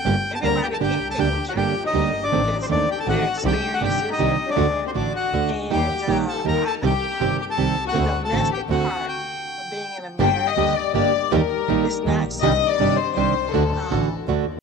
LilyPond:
<<
  \new Staff \with { instrumentName = "Bandoneon" } { \time 3/4 \key g \minor \tempo 4 = 160 g''8. a''16 bes''8 g''16 a''16 g''8. a''16 | g''8. fis''16 g''8. ees''4 d''16~ | d''8. c''16 d''8 g''16 a''16 fis''8. a''16 | g''8. fis''16 g''8. ees''4 d''16~ |
d''8. c''16 d''8 fis''4 r8 | g''4 g''8 a''8 bes''8 a''8 | g''4. g''16 a''4 fis''16~ | fis''8. a''8. g''8 fis''4 |
g''2~ g''8 r8 | r2. | r2. | r2. |
r2. | }
  \new Staff \with { instrumentName = "Violin section" } { \time 3/4 \key g \minor r4 bes'8 g'16 a'16 g'8. a'16 | g'8. fis'16 g'8. ees'4 d'16~ | d'8. c'16 d'8 g'16 a'16 fis'8. a'16 | g'8. fis'16 g'8. ees'4 d'16~ |
d'8. c'16 d'8 fis'4 r8 | g'4 g'8 a'8 bes'8 a'8 | g'4. g'16 a'4 fis'16~ | fis'8. a'8. g'8 fis'4 |
r2. | g''8. ees''8. d''8 d''4 | bes'2 r4 | ees''8. d''8. c''8 c''4 |
a'2 r4 | }
  \new Staff \with { instrumentName = "Nylon-string guitar" } { \time 3/4 \key g \minor <d g bes d' g'>16 r8. <d g bes d' g'>8 r8 <d g bes d' g'>8 r8 | <d g bes d' g'>16 r8. <d g bes d' g'>8 r8 <d g bes d' g'>8 r8 | <ees a c'>16 r8. <ees a c'>8 r8 <ees a c'>8 r8 | <c ees g d' g'>16 r8. <c ees g d' g'>8 r8 <c ees g d' g'>8 r8 |
<d a d' fis'>16 r8. <d a d' fis'>8 r8 <d a d' fis'>8 r8 | <ees g bes ees' g'>16 r8. <ees g bes ees' g'>8 r8 <ees g bes ees' g'>8 r8 | <c ees g c' g'>16 r8. <c ees g c' g'>8 r8 <c ees g c' g'>8 r8 | <d a c' fis'>16 r8. <d a c' fis'>8 r8 <d a c' fis'>8 r8 |
r2. | <d g bes d' g'>16 r8. <d g bes d' g'>8 r8 <d g bes d' g'>8 r8 | <ees g bes ees' g'>16 r8. <ees g bes ees' g'>8 r8 <ees g bes ees' g'>8 r8 | <c ees g d' g'>16 r8. <c ees g d' g'>8 r8 <c ees g d' g'>8 r8 |
<d a d' fis'>16 r8. <d a d' fis'>8 r8 <d a d' fis'>8 r8 | }
  \new Staff \with { instrumentName = "Double bass" } { \clef bass \time 3/4 \key g \minor g,,8 r8 d,8 r8 g,,8 c,8 | d,8 r8 g,,8 r8 d,8 g,,8 | a,,8 r8 ees,8 r8 a,,8 r8 | c,8 r8 g,,8 r8 c,8 r8 |
d,8 r8 a,,8 r8 d,8 cis,8 | ees,8 r8 bes,,8 r8 ees,8 r8 | c,8 r8 g,,8 r8 c,8 c,8 | d,8 r8 a,,8 r8 d,8 r8 |
r2. | g,,8 r8 d,8 r8 g,,8 r8 | ees,8 r8 bes,,8 r8 ees,8 bes,,8 | c,8 r8 g,,8 r8 c,8 c,8 |
d,8 r8 a,,8 r8 d,8 ees,8 | }
>>